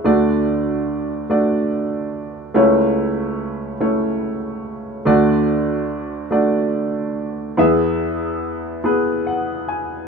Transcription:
<<
  \new Staff \with { instrumentName = "Upright piano" } { \time 6/8 \key d \lydian \tempo 4. = 48 << { r2. | r2. | r2. | r2 fis''8 gis''8 | } \\ { <a d' fis' d''>4. <a d' fis' d''>4. | <a cis' e' cis''>4. <a cis' e' cis''>4. | <a d' fis' d''>4. <a d' fis' d''>4. | <b e' gis' e''>4. <b e' gis' b'>4. | } >> }
  \new Staff \with { instrumentName = "Upright piano" } { \clef bass \time 6/8 \key d \lydian <d, d>2. | <cis, cis>2. | <d, d>2. | <e, e>2. | }
>>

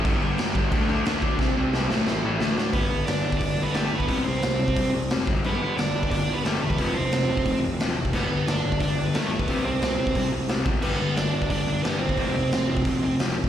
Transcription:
<<
  \new Staff \with { instrumentName = "Lead electric guitar" } { \time 4/4 \key d \mixolydian \tempo 4 = 178 r1 | r1 | \key g \mixolydian <b b'>4 <d' d''>4 <d' d''>8. <b b'>16 <a a'>8. <b b'>16~ | <b b'>8 <c' c''>2 r4. |
<b b'>4 <d' d''>4 <d' d''>8. <b b'>16 <a a'>8. <b b'>16~ | <b b'>8 <c' c''>2 r4. | <b b'>4 <d' d''>4 <d' d''>8. <b b'>16 <a a'>8. <b b'>16~ | <b b'>8 <c' c''>2 r4. |
<b b'>4 <d' d''>4 <d' d''>4 <b b'>8 <c' c''>8~ | <c' c''>2. r4 | }
  \new Staff \with { instrumentName = "Distorted electric guitar" } { \time 4/4 \key d \mixolydian <g, d g b d'>8 <g, d g b d'>8 <g, d g b d'>8 <g, d g b d'>8 <d fis a d'>8 <d fis a d'>8 <d fis a d'>8 <d fis a d'>8 | <c g c' e'>8 <c g c' e'>8 <c g c' e'>8 <a, e a c' e'>8 <a, e a c' e'>8 <a, e a c' e'>8 <d a d' fis'>8 <d a d' fis'>8 | \key g \mixolydian r1 | r1 |
r1 | r1 | r1 | r1 |
r1 | r1 | }
  \new Staff \with { instrumentName = "Overdriven electric guitar" } { \clef bass \time 4/4 \key d \mixolydian <g, d g>8 <g, d g>8 <g, d g>8 <g, d g>8 <d a d'>8 <d a d'>8 <d a d'>8 <d a d'>8 | <c g c'>8 <c g c'>8 <c g c'>8 <a, e a>8 <a, e a>8 <a, e a>8 <d a d'>8 <d a d'>8 | \key g \mixolydian r1 | r1 |
r1 | r1 | r1 | r1 |
r1 | r1 | }
  \new Staff \with { instrumentName = "Overdriven electric guitar" } { \clef bass \time 4/4 \key d \mixolydian <g, d g>8 <g, d g>8 <g, d g>8 <g, d g>8 <d a d'>8 <d a d'>8 <d a d'>8 <d a d'>8 | <c g c'>8 <c g c'>8 <c g c'>8 <a, e a>8 <a, e a>8 <a, e a>8 <d a d'>8 <d a d'>8 | \key g \mixolydian <g, d g>8 <g, d>8 <g, d>8 <g, d>8 <g, d>8 <g, d>8 <g, d g>8 <g, d>8 | <c g c'>8 <c g>8 <c g>8 <c g>8 <c g>8 <c g>8 <c g c'>8 <g, d g>8 |
<g, d g>8 <g, d>8 <g, d>8 <g, d>8 <g, d>8 <g, d>8 <g, d g>8 <g, d>8 | <f, c f>8 <f, c>8 <f, c>8 <f, c>8 <f, c>8 <f, c>8 <f, c f>8 <f, c>8 | <g, d g>8 <g, d>8 <g, d>8 <g, d>8 <g, d>8 <g, d>8 <g, d g>8 <g, d>8 | <c g c'>8 <c g>8 <c g>8 <c g>8 <c g>8 <c g>8 <c g c'>8 <g, d g>8 |
<g, d g>8 <g, d>8 <g, d>8 <g, d>8 <g, d>8 <g, d>8 <g, d g>8 <g, d>8 | <f, c f>8 <f, c>8 <f, c>8 <f, c>8 <f, c>8 <f, c>8 <f, c f>8 <f, c>8 | }
  \new Staff \with { instrumentName = "Picked electric bass" } { \clef bass \time 4/4 \key d \mixolydian g,,8 g,,8 g,,4 d,4 d,8 d8 | c,8 c,8 c,8 a,,8 a,,8 a,,8 d,8 a,8 | \key g \mixolydian g,,8 g,,8 g,,8 g,,8 g,,8 g,,8 g,,8 g,,8 | c,8 c,8 c,8 c,8 c,8 c,8 f,,8 g,,8 |
g,,8 g,,8 g,,8 g,,8 g,,8 g,,8 g,,8 e,,8 | f,,8 f,,8 f,,8 f,,8 f,,8 f,,8 f,,8 f,,8 | g,,8 g,,8 g,,8 g,,8 g,,8 g,,8 g,,8 g,,8 | c,8 c,8 c,8 c,8 c,8 c,8 c,8 g,,8 |
g,,8 g,,8 g,,8 g,,8 g,,8 g,,8 g,,8 g,,8 | f,,8 f,,8 f,,8 f,,8 f,,8 f,,8 f,,8 f,,8 | }
  \new DrumStaff \with { instrumentName = "Drums" } \drummode { \time 4/4 <cymc bd>8 cymc8 <cymc sn>8 <cymc bd>8 <cymc bd>8 cymc8 <cymc sn>8 <cymc bd>8 | <bd sn>4 sn8 sn8 sn4 sn8 sn8 | <hho bd>4 <hho sn>8. bd16 <hho bd>4 <hho sn>8. bd16 | <hho bd>4 <hho sn>8. bd16 <hho bd>4 <hho sn>8 bd8 |
cymc4 <hho sn>8. bd16 <hho bd>4 <hho sn>8. bd16 | <hho bd>4 <hho sn>8. bd16 <hho bd>4 <hho sn>8. bd16 | <cymc bd>4 <hho sn>8. bd16 <hho bd>4 <hho sn>8. bd16 | <hho bd>4 <hho sn>8. bd16 <hho bd>4 <hho sn>8 bd8 |
cymc4 <hho sn>8. bd16 <hho bd>4 <hho sn>8. bd16 | <hho bd>4 <hho sn>8. bd16 <hho bd>4 <hho sn>8. bd16 | }
>>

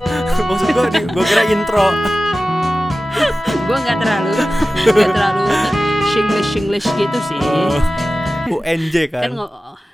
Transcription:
<<
  \new Staff \with { instrumentName = "Tenor saxophone" } { \time 5/4 \key cis \minor \tempo 4 = 106 b8 fis'4 r8 e'4 gis'4 fis'4 | e'2.~ e'8 fis'4. | gis'8 gis'4 r8 e'4 fis'8 e'4. | }
  \new Staff \with { instrumentName = "Tine electric piano" } { \time 5/4 \key cis \minor <e gis b e'>4 r16 <e gis b e'>16 <e gis b e'>4~ <e gis b e'>16 r8 <e gis b e'>8. r16 <e gis b fis'>16 <e gis b cis'>8 | r4 <e gis cis' e'>8 r16 <e gis cis' e'>16 <e gis cis' e'>16 <e gis cis' e'>8. r16 <e gis cis' fis'>4~ <e gis cis' fis'>16 r8 | <e gis b dis'>8. r16 <e gis b dis'>8. r16 <e gis b dis''>8. r16 <e gis b dis'>8. r16 <e gis b dis''>8. r16 | }
  \new Staff \with { instrumentName = "Picked electric bass" } { \clef bass \time 5/4 \key cis \minor e,4 e,8. b,,8 r8. e,4 b,,16 e16 e,8 | cis,4 cis,8. gis,,8 r8. cis,4 gis,,16 cis16 cis,8 | cis,4~ cis,16 cis,8 r16 cis4. e,8 b,,8 cis,8 | }
  \new DrumStaff \with { instrumentName = "Drums" } \drummode { \time 5/4 <hh bd>8 hh8 <hh sn>8 hh8 <hh sn>8 <hh bd>8 <hh bd>8 hh8 <hh bd>8 hh8 | <hh bd>8 hh8 <hh sn>8 hh8 <hh sn>8 hh8 <hh bd>8 hh8 \tuplet 3/2 { <hh bd sn>16 r16 r16 sn16 r16 sn16 } | <cymc bd>8 <hh bd>8 <hh sn>8 <hh bd>8 <hh sn>8 hh8 <hh bd>8 hh8 hh8 <hh bd>8 | }
>>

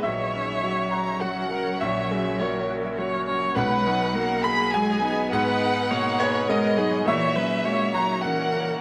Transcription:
<<
  \new Staff \with { instrumentName = "Violin section" } { \time 3/4 \key fis \mixolydian \tempo 4 = 102 e''4. ais''8 fis''4 | e''4 cis''8 r4. | fis''4. b''8 gis''4 | fis''4. cis''8 dis''4 |
e''4. ais''8 fis''4 | }
  \new Staff \with { instrumentName = "Harp" } { \time 3/4 \key fis \mixolydian <fis' fis''>16 cis''16 e''16 e''16 fis'8. e''16 fis'16 ais'16 ais'8 | fis'16 cis''16 e''16 e''16 fis'8. e''16 fis'16 ais'16 ais'8 | b''16 fis''16 gis''16 gis''4 gis''8 dis''16 dis''8 | gis'16 dis''16 fis''16 fis''16 gis'8. fis''16 gis'16 b'16 b'8 |
fis'16 cis''16 e''16 e''16 fis'8. e''16 fis'16 ais'16 ais'8 | }
  \new Staff \with { instrumentName = "Viola" } { \time 3/4 \key fis \mixolydian cis''2 fis'8 ais'8 | cis''8 gis'8 ais'4 cis''8 cis''8 | b'4 ais'8 gis'4. | b'4 cis''8 b'8 ais'8 gis'8 |
cis''8 b'8 cis''4 ais'4 | }
  \new Staff \with { instrumentName = "Ambient pad" } { \time 3/4 \key fis \mixolydian <cis' fis' cis''>2.~ | <cis' fis' cis''>2. | <dis' gis' dis''>2.~ | <dis' gis' dis''>2. |
<cis' fis' cis''>2. | }
  \new Staff \with { instrumentName = "Grand piano" } { \time 3/4 \key fis \mixolydian e''4. ais''8 fis''4 | e''4 cis''8 r4. | fis''4. b''8 gis''4 | fis''4. cis''8 dis''4 |
e''4. ais''8 fis''4 | }
  \new Staff \with { instrumentName = "Grand piano" } { \time 3/4 \key fis \mixolydian ais,,8 cis'8 fis8 fis'8 fis8 cis'8 | ais,,8 fis8 ais,8 fis'8 fis8 cis'8 | b,,8 dis'8 fis8 gis'8 fis8 dis'8 | gis,8 dis'8 b,8 gis'8 b8 dis'8 |
ais,8 cis'8 ais8 fis'8 cis'8 ais8 | }
  \new Staff \with { instrumentName = "Cello" } { \clef bass \time 3/4 \key fis \mixolydian fis2.~ | fis2. | gis8 fis8 ais4 gis8 b8~ | b4 ais4 gis8 fis8 |
e8 fis8 gis8 fis8 e4 | }
>>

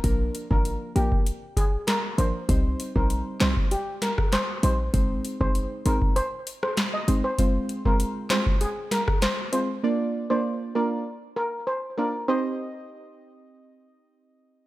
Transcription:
<<
  \new Staff \with { instrumentName = "Steel pan" } { \time 4/4 \key c \minor \tempo 4 = 98 r8. bes'16 r8 g'16 r8. aes'16 r16 bes'16 r16 c''16 r16 | r8. bes'16 r8 c''16 r16 g'16 r16 bes'16 r16 c''16 r16 c''16 r16 | r8. c''16 r8 bes'16 r16 c''16 r8 c''16 r16 ees''16 r16 c''16 | r8. bes'16 r8 c''16 r16 aes'16 r16 bes'16 r16 c''16 r16 c''16 r16 |
r8. c''16 r8 bes'16 r8. bes'16 r16 c''16 r16 bes'16 r16 | c''2. r4 | }
  \new Staff \with { instrumentName = "Synth stab" } { \time 4/4 \key c \minor <f bes d' bes'>8. <f bes d' bes'>8. <f bes d' bes'>8 r4. <f bes d' bes'>16 r16 | <g c' ees' c''>8. <g c' ees' c''>8. <g c' ees' c''>8 r4. <g c' ees' c''>16 r16 | <aes c' ees' c''>8. <aes c' ees' c''>8. <aes c' ees' c''>8 r4. <aes c' ees' c''>16 r16 | <aes c' f' c''>8. <aes c' f' c''>8. <aes c' f' c''>8 r4. <aes c' f' c''>16 r16 |
<bes d' f' d''>8. <bes d' f' d''>8. <bes d' f' d''>8 r4. <bes d' f' d''>16 r16 | <c' ees' g' ees''>1 | }
  \new Staff \with { instrumentName = "808-style bass" } { \clef bass \time 4/4 \key c \minor bes,,8 r16 aes,,8 r16 bes,,16 r4. r16 aes,,16 r16 | c,8 r16 bes,,8 r16 c,16 r4. r16 bes,,8 | aes,,8 r16 g,,8 r16 aes,,16 r4. r16 g,,16 r16 | r1 |
r1 | r1 | }
  \new DrumStaff \with { instrumentName = "Drums" } \drummode { \time 4/4 <hh bd>8 hh16 bd16 hh8 hh16 bd16 hh8 <hh bd>8 <hc hh sn>8 hh8 | <hh bd>8 hh16 bd16 hh8 <hc hh sn>16 bd16 hh8 <hh sn>16 <bd ss>16 <hc hh sn>8 hh8 | <hh bd>8 hh16 bd16 hh8 hh16 bd16 hh8 hh16 ss16 <hc hh sn>8 hh8 | <hh bd>8 hh16 bd16 hh8 <hc hh sn>16 bd16 hh8 <hh sn>16 <bd ss>16 <hc hh sn>8 hh8 |
r4 r4 r4 r4 | r4 r4 r4 r4 | }
>>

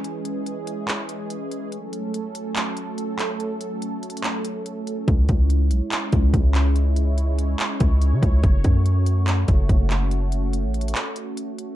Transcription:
<<
  \new Staff \with { instrumentName = "Analog synth pad" } { \time 4/4 \key fis \dorian \tempo 4 = 143 << { <gis gis'>1 | <a a'>1~ | <a a'>1 | cis''1~ |
cis''1~ | cis''1~ | cis''1 | } \\ { <e cis'>1 | <fis cis'>1~ | <fis cis'>1 | <gis e'>1~ |
<gis e'>1 | <a fis'>1~ | <a fis'>1 | } >> }
  \new Staff \with { instrumentName = "808-style bass" } { \clef bass \time 4/4 \key fis \dorian r1 | r1 | r1 | cis,8 cis,4 b,,16 r8. cis,8 cis,4~ |
cis,2 r8 cis,8. cis16 cis,8 | fis,,8 fis,2 fis,,8 fis,,4~ | fis,,4~ fis,,16 a,,8. r2 | }
  \new DrumStaff \with { instrumentName = "Drums" } \drummode { \time 4/4 hh8 hh8 hh8 hh8 <hc hh>8 hh8 hh8 hh8 | hh8 hh8 hh8 hh8 <hc hh>8 hh8 hh8 <hc hh>8 | hh8 hh8 \tuplet 3/2 { hh16 r16 r16 <hh hho>16 hh16 hh16 } <hc hh>8 hh8 hh8 hh8 | <hh bd>8 <hh bd>8 hh8 hh8 <hc hh>8 <hh bd>8 <hh bd>8 <hc hh>8 |
hh8 hh8 hh8 hh8 <hc hh>8 <hh bd>8 hh8 <hh bd>8 | <hh bd>8 <hh bd>8 hh8 hh8 <hc hh>8 <hh bd>8 <hh bd>8 <hc hh>8 | hh8 hh8 \tuplet 3/2 { hh16 r16 r16 <hh hho>16 hh16 hh16 } <hc hh>8 hh8 hh8 hh8 | }
>>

